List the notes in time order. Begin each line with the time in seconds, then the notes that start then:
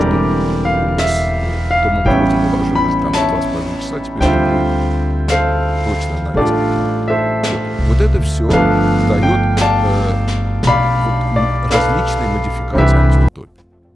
Already playing: E1 D3 E3 G3 C4 G4 A#4 D5
0.65 F5
0.98 E5, brush sweep, snare, hi-hat pedal
1.71 F5
2.05 A1 E3 G3 B3 C#5 E5 G5, brush sweep
2.10 C#4
2.75 B5
3.13 C#5 E5 A5, brush sweep, snare, hi-hat pedal
4.20 D2 D3 G3 C4 F4 C5 E5 G5, brush sweep, snare
5.28 A4 C5 F5, brush sweep, snare, hi-hat pedal
6.34 A1 A3 D4 G4 D5, brush sweep
6.39 F4 A4
7.08 A4 C5 E5
7.43 brush sweep, snare, hi-hat pedal
7.79 C2
8.14 D2
8.48 G1 F3 A3 B3, brush sweep, snare
8.53 D4 A4 B4 F5
9.23 G5
9.57 brush sweep, snare, hi-hat pedal
9.61 D5 F5 A5
10.28 snare
10.63 B1, brush sweep, snare
10.67 D5 F5 B5
11.36 D5
11.71 A4 B4 F5, brush sweep, snare, hi-hat pedal
12.73 C2 D3 G3 C4, brush sweep
12.78 E3 G4 B4 E5